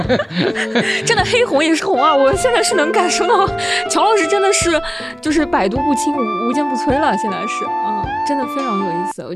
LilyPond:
<<
  \new Staff \with { instrumentName = "Harmonica" } { \time 12/8 \key a \dorian \tempo 4. = 53 r2 r8 f''16 c''16 f''16 f''16 c''16 f''16 f''16 c''16 f''8 e''4~ | e''4 r8 a''8 d'''8 a''8 a''8 d'''8 a''8 a''8 d'''8 a''8 | }
  \new Staff \with { instrumentName = "Steel-string acoustic guitar" } { \time 12/8 \key a \dorian << { r8 a8 g'8 g'8 g'8 g'4 a8 g'8 g'8 g'8 g'8 | r8 b8 f'8 d'8 f'8 d'4 b8 f'8 d'8 d'16 f'16 d'8 | } \\ { a,4 r8 a,4 r8 a,4 r8 a,4 r8 | g,4 r8 g,4 r8 g,4 r8 g,4 r8 | } >> }
  \new DrumStaff \with { instrumentName = "Drums" } \drummode { \time 12/8 bd4. bd4. bd4. bd4. | bd4. bd4. bd4. bd4. | }
>>